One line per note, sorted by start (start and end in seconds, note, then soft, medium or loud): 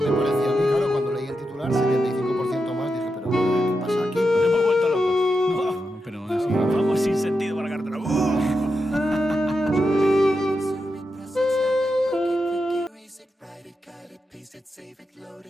0.05 1.66 C#3 soft
0.05 1.67 G#3 soft
0.05 1.68 B3 soft
0.05 1.68 D#4 soft
0.05 1.40 G#4 medium
0.10 1.69 E4 soft
0.10 1.69 F#4 medium
0.90 1.51 G#4 soft
1.29 1.84 A#4 soft
1.64 3.26 C3 soft
1.64 3.27 G3 soft
1.68 3.29 A#3 soft
1.68 2.24 G4 medium
1.72 3.30 E4 soft
1.72 3.32 F#5 medium
2.22 2.54 F#4 medium
2.52 3.17 E4 medium
3.25 6.48 B2 soft
3.25 6.49 F#3 soft
3.30 6.50 C#4 soft
3.30 6.51 D#4 soft
3.30 3.80 F#4 medium
3.36 6.53 A#4 soft
3.87 4.09 G#4 medium
4.16 4.95 A#4 loud
4.94 5.89 F#4 medium
6.29 6.55 F4 medium
6.50 8.10 A2 soft
6.50 8.11 G3 soft
6.50 8.09 C4 soft
6.50 8.12 D#4 soft
6.54 7.85 G4 medium
6.54 8.13 A4 medium
8.05 9.68 D2 soft
8.05 9.67 D3 soft
8.11 9.71 C4 soft
8.11 9.73 D#4 soft
8.17 9.74 F#4 medium
8.92 9.68 D#4 medium
9.65 12.87 G2 soft
9.65 12.87 D3 soft
9.71 12.87 A#3 soft
9.71 12.87 F4 soft
9.71 11.01 G4 loud
9.77 12.87 A4 soft
11.36 12.15 C5 loud
12.14 12.87 F4 medium